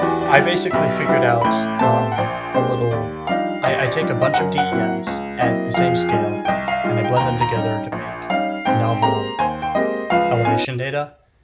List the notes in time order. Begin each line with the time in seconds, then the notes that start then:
0.00 E2 E3 F#4 G4 D5
0.21 D5
0.26 F#4 G4
0.37 G3 D4 E4 F#4
0.71 B1 B2 G4 B4 E5
1.06 G3 D4 E4 F#4 G4 B4 E5
1.41 A1 A2 E5 G5 B5
1.79 A3 B3 C4 G4 C5 E5 A5
2.12 F#5
2.16 A#1 C5 D5 G5
2.54 G#3 A#3 C4 D4 G4 C5
2.91 D#2 G4 D5
3.27 F3 G3 D4 D#4 F5
3.64 A#1 G4 D#5
3.86 D5
4.01 F3 G3 D4 D#4
4.21 D#5
4.34 F#2 A#4 F#5
4.58 F#5
4.72 F#3 A#3 C4 E4
5.07 C#2
5.41 F#3 A#3 C4 E4 D#5
5.74 F2 F3 G#4 F5
6.09 G3 G#3 G#5
6.13 D#4 F4
6.45 C2 D#5 G5
6.68 F5
6.84 G3 G#3 D#4 F4
7.04 G5
7.17 D#2 G5 A#5
7.41 A#5
7.55 G3 C#4 D#4
7.92 A#1
8.30 G3 C#4 D#4 F5
8.65 G#2 C4 C5 G5
9.02 G#3 A#3 C4 G4 A#5
9.39 D#2 C5 G#5
9.62 G5
9.75 G#3 A#3 C4 G4 D#5
10.10 C#2 F3 B4 F5
10.45 B3 C#4 D#4 F4 G#5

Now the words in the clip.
I basically figured out um, a little I, I take a bunch of DEMs at the same scale and I blend them together to make novel elevation data.